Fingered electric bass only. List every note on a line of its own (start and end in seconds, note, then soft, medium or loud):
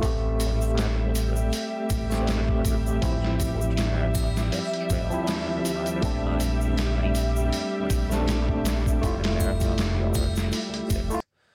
0.03 1.50 A1 medium
1.91 3.00 A1 medium
3.03 4.50 A1 medium
4.91 5.09 A1 medium
6.03 7.50 A#1 loud
7.91 9.00 A#1 medium
9.03 10.50 F1 loud
10.91 11.09 F1 medium